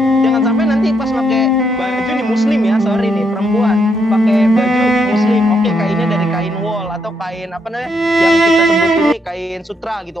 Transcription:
0.00 0.43 C4 medium
0.43 1.03 A3 medium
1.02 1.60 C4 medium
1.60 2.19 B3 medium
2.21 2.80 A3 medium
2.79 3.39 G3 medium
3.39 3.97 G#3 medium
3.97 4.54 A3 medium
4.56 5.14 B3 medium
5.12 5.68 G#3 medium
5.69 6.77 E3 medium
7.88 8.97 E4 medium
9.01 9.12 D4 medium

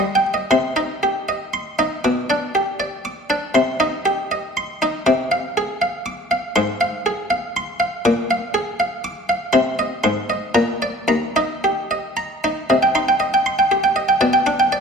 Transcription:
0.00 0.26 G3 soft
0.00 0.17 D#5 soft
0.15 0.34 G5 soft
0.34 0.51 D#5 soft
0.51 0.75 C3 medium
0.51 0.78 C6 medium
0.76 1.03 D#4 soft
0.76 1.03 D#5 soft
1.03 1.29 G4 soft
1.29 1.55 D#5 medium
1.54 1.80 C6 medium
1.79 2.04 D#4 soft
1.79 2.04 D#5 soft
2.04 2.29 B2 medium
2.04 2.31 D6 medium
2.30 2.56 D4 soft
2.30 2.56 D5 soft
2.55 2.81 G4 soft
2.80 3.06 D5 medium
3.05 3.32 D6 medium
3.30 3.55 D4 soft
3.30 3.55 D5 medium
3.54 3.79 C3 medium
3.54 3.81 C6 medium
3.80 4.07 D#4 medium
3.80 4.07 D#5 medium
4.06 4.32 G4 medium
4.31 4.58 D#5 medium
4.57 4.83 C6 medium
4.82 5.07 D#4 medium
4.82 5.07 D#5 medium
5.06 5.31 C3 medium
5.06 5.33 D6 medium
5.32 5.57 F5 medium
5.57 5.83 G#4 medium
5.82 6.07 F5 medium
6.06 6.32 D6 medium
6.31 6.56 F5 medium
6.56 6.80 G#2 medium
6.56 6.82 C6 medium
6.81 7.07 F5 medium
7.06 7.32 G#4 medium
7.30 7.56 F5 medium
7.57 7.82 C6 medium
7.80 8.05 F5 medium
8.05 8.29 A#2 medium
8.05 8.31 D6 medium
8.31 8.56 F5 medium
8.54 8.80 G#4 medium
8.80 9.06 F5 medium
9.04 9.31 D6 medium
9.29 9.55 F5 medium
9.53 9.78 C3 medium
9.53 9.80 C6 medium
9.79 10.05 D#5 medium
10.04 10.29 G#2 medium
10.04 10.31 C6 medium
10.30 10.56 D#5 medium
10.55 10.81 A#2 medium
10.55 10.83 A#5 medium
10.82 11.09 D5 medium
11.08 11.35 D#2 medium
11.08 11.38 A#5 medium
11.36 11.65 D#4 soft
11.36 11.65 D#5 medium
11.64 11.92 G4 medium
11.91 12.18 D#5 medium
12.17 12.45 A#5 soft
12.44 12.70 D#4 soft
12.44 12.69 D#5 soft
12.70 12.95 C3 soft
12.70 12.83 D#5 soft
12.83 12.96 G5 soft
12.95 13.22 D#4 soft
12.95 13.09 C6 medium
13.09 13.22 G5 soft
13.20 13.34 D#5 soft
13.34 13.47 G5 soft
13.46 13.59 C6 soft
13.59 13.72 G5 soft
13.71 13.85 G4 soft
13.84 13.97 G5 soft
13.96 14.09 D#5 soft
14.09 14.21 G5 soft
14.21 14.46 B2 soft
14.21 14.35 D5 soft
14.33 14.47 G5 soft
14.46 14.73 D4 soft
14.46 14.60 D6 medium
14.60 14.73 G5 soft
14.72 14.81 D5 soft

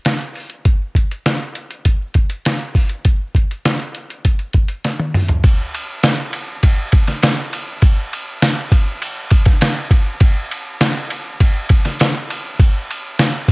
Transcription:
0.05 snare loud
0.05 closed hi-hat medium
0.21 closed hi-hat soft
0.35 open hi-hat soft
0.50 closed hi-hat soft
0.65 kick loud
0.65 closed hi-hat medium
0.95 kick medium
0.95 closed hi-hat medium
1.11 closed hi-hat soft
1.26 snare loud
1.26 closed hi-hat medium
1.55 closed hi-hat medium
1.71 closed hi-hat medium
1.85 kick medium
1.85 closed hi-hat medium
2.14 kick medium
2.14 closed hi-hat medium
2.30 closed hi-hat medium
2.45 snare loud
2.45 closed hi-hat medium
2.61 closed hi-hat soft
2.75 kick medium
2.75 open hi-hat soft
2.89 closed hi-hat soft
3.05 kick loud
3.05 closed hi-hat medium
3.35 kick medium
3.35 closed hi-hat medium
3.51 closed hi-hat soft
3.65 snare loud
3.65 closed hi-hat medium
3.80 closed hi-hat soft
3.95 closed hi-hat medium
4.10 closed hi-hat medium
4.25 kick medium
4.25 closed hi-hat medium
4.39 closed hi-hat soft
4.53 kick medium
4.53 closed hi-hat medium
4.68 closed hi-hat medium
4.84 snare medium
4.84 closed hi-hat medium
5.00 high tom medium
5.14 mid tom medium
5.14 open hi-hat soft
5.28 closed hi-hat soft
5.28 floor tom medium
5.44 kick loud
5.44 ride medium
5.74 ride medium
6.03 snare loud
6.03 ride medium
6.03 tambourine medium
6.33 ride medium
6.63 kick loud
6.63 ride medium
6.92 kick loud
6.92 ride medium
7.07 snare soft
7.07 ride soft
7.23 snare loud
7.23 ride medium
7.23 tambourine medium
7.53 ride medium
7.82 kick loud
7.82 ride medium
8.13 ride medium
8.42 snare loud
8.42 ride medium
8.42 tambourine medium
8.72 kick loud
8.72 ride medium
9.02 ride medium
9.30 kick medium
9.30 ride medium
9.46 kick loud
9.46 snare soft
9.46 ride medium
9.61 snare loud
9.61 ride medium
9.61 tambourine medium
9.91 kick loud
9.91 ride medium
10.20 kick loud
10.20 ride medium
10.51 ride medium
10.81 snare loud
10.81 ride medium
10.81 tambourine medium
11.10 ride medium
11.40 kick medium
11.40 ride medium
11.69 kick loud
11.69 ride medium
11.85 snare soft
11.85 ride soft
11.99 snare loud
11.99 ride medium
11.99 tambourine medium
12.30 ride medium
12.59 kick loud
12.59 ride medium
12.90 ride medium
13.19 snare loud
13.19 ride medium
13.19 tambourine medium
13.48 kick loud
13.48 ride medium

